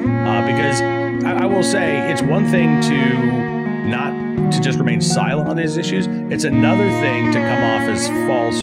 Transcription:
X:1
M:3/4
L:1/16
Q:1/4=84
K:Ebm
V:1 name="Handpan"
D F2 D F2 D F B,2 G2 | B,2 G2 B,2 G B,2 G2 B, | G2 B,2 g2 E B2 B,2 E | B,2 F2 B,2 F B,2 F2 B, |]
V:2 name="Handpan" clef=bass
B,,8 z4 | E,8 z4 | E,8 z4 | B,,8 z4 |]
V:3 name="Cello"
D6 C2 D4 | B,8 A,4 | G,2 F,4 z2 G,3 z | E4 D4 E4 |]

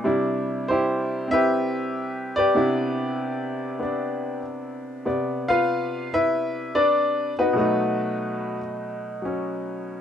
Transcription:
X:1
M:4/4
L:1/8
Q:"Swing" 1/4=96
K:C
V:1 name="Upright piano"
z2 [EGc]2 [GBe]3 [GBd]- | [GBd]6 z2 | z [FBf]2 [EBe]2 [DBd]2 [B,_E^FB]- | [B,_E^FB]3 z4 z |]
V:2 name="Upright piano"
[C,G,DE]4 [CE]4 | [C,B,DE]4 [B,D]4 | [C,B,d]8 | [B,,^F,A,^D]4- [B,,F,A,D] [F,_D]3 |]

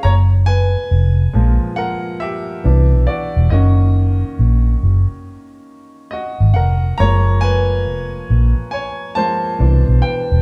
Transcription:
X:1
M:4/4
L:1/16
Q:"Swing 16ths" 1/4=69
K:F#
V:1 name="Grand piano"
[ca]2 [Bg]6 [Af]2 [=G=e]4 [F=d]2 | [Fd]8 z4 [Fd]2 [Af]2 | [ca]2 [Bg]6 [cg]2 [^B=a]4 [=B=g]2 |]
V:2 name="Grand piano" clef=bass
z6 [A,,E,G,]6 [=E,B,=D]2 z2 | [D,A,C]6 z8 z2 | [E,G,A,]2 z8 [E,G,A,]2 [B,,=E,=D]2 z2 |]
V:3 name="Fingered electric bass" clef=bass
F,,,4 E,,,2 A,,, z4 z =C,, B,,, z =E,,, | F,,,4 A,,,2 F,,, z6 G,,, E,,,2 | F,,,4 E,,,2 A,,, z4 z =C,, B,,, z =E,,, |]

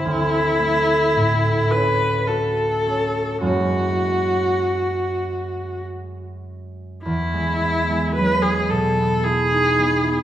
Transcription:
X:1
M:3/4
L:1/16
Q:1/4=54
K:Emix
V:1 name="Viola"
E6 B2 A4 | F8 z4 | E4 B G A2 G4 |]
V:2 name="Harp"
[D,,A,D]2 A,2 A,,2 C2 F2 C2 | [F,,G,^A,CE]12 | E,, G, B, G, F, G, B,, B, E ^D B, E |]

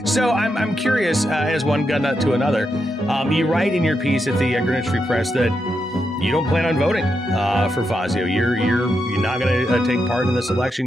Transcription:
X:1
M:4/4
L:1/8
Q:1/4=112
K:G#m
V:1 name="Grand piano"
z3 [dd']4- [dd']- | [dd'] z6 z | z2 e'6 | z2 g'6 |
z6 z e' |]
V:2 name="Violin section"
d4 g3 e | d3 c B d2 d | f4 b3 a | g2 f2 f2 f2 |
c'4 d'4 |]
V:3 name="Synth pluck"
G, B, B, G G, G B, B, | G, B, B, G G, G B, B, | F, B, B, F F, F B, B, | F, B, B, F F, F B, B, |
B, F F c B, c F F |]
V:4 name="Viola section"
[B,D] [G,B,] [D,G,] [G,B,] [B,D] [G,B,] [D,G,] [G,B,] | [B,D] [G,B,] [D,G,] [G,B,] [B,D] [G,B,] [D,G,] [G,B,] | [B,B] [F,F] [C,C] [F,F] [B,B] [F,F] [C,C] [F,F] | [B,B] [F,F] [C,C] [F,F] [B,B] [F,F] [C,C] [F,F] |
[B,B] [F,F] [C,C] [F,F] [B,B] [F,F] [C,C] [F,F] |]
V:5 name="Cello section" clef=bass
G,, G,, G,, G,, G,, G,, G,, G,, | G,, G,, G,, G,, G,, G,, G,, G,, | F,, F,, F,, F,, F,, F,, F,, F,, | F,, F,, F,, F,, F,, F,, F,, F,, |
F,, F,, F,, F,, F,, F,, F,, F,, |]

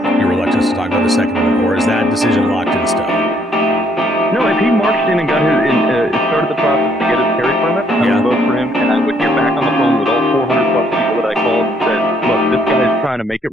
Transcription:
X:1
M:4/4
L:1/16
Q:"Swing" 1/4=92
K:Fdor
V:1 name="Clean electric guitar"
[B,,A,CD] z [B,,A,CD] z2 [B,,A,CD] z2 [B,,A,CD] z [B,,A,CD] [B,,A,CD] z [B,,A,CD] z2 | [F,=A,EG] z [F,A,EG] z2 [F,A,EG] z2 [F,A,EG] z [F,A,EG] [F,A,EG] z [F,A,EG] z2 | [F,=A,EG] z [F,A,EG] z2 [F,A,EG] z2 [F,A,EG] z [F,A,EG] [F,A,EG] z [F,A,EG] z2 | [B,,A,CD] z [B,,A,CD] z2 [B,,A,CD] z2 [E,_DFG] z [E,DFG] [E,DFG] z [E,DFG] z2 |
[F,=A,EG] z [F,A,EG] z2 [F,A,EG] z2 [F,A,EG] z [F,A,EG] [F,A,EG] z [F,A,EG] z2 |]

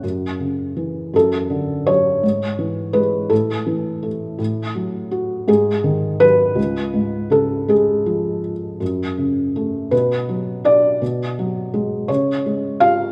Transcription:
X:1
M:6/8
L:1/8
Q:3/8=55
K:F#m
V:1 name="Felt piano"
z3 A2 c- | c2 B A2 z | z3 G2 B- | B2 A G2 z |
z3 B2 d | z3 c2 ^e |]
V:2 name="Felt piano" clef=bass
F,, C, E, F,, D, F, | G,, E, G, A,, E, A, | A,, F, F G,, ^D, F, | C,, G,, C, G, ^E,2 |
F,, C, A, B,, F, D | B,, F, G, C, G, ^E |]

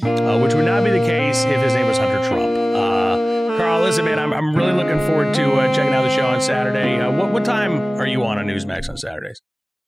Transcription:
X:1
M:4/4
L:1/16
Q:"Swing" 1/4=53
K:Bb
V:1 name="Hollow-body jazz guitar"
[B,,DF]8 [DF]8 | [D,_A,CF]8 [_D,_CF]8 |]
V:2 name="Tenor saxophone"
B,4 C4 B,4 A,3 z | _A,2 C4 A,8 z2 |]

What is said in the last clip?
uh, which would not be the case if his name was Hunter Trump. Uh, Carl, listen, man, I'm I'm really looking forward to uh, checking out the show on Saturday. what what time are you on on Newsmax on Saturdays?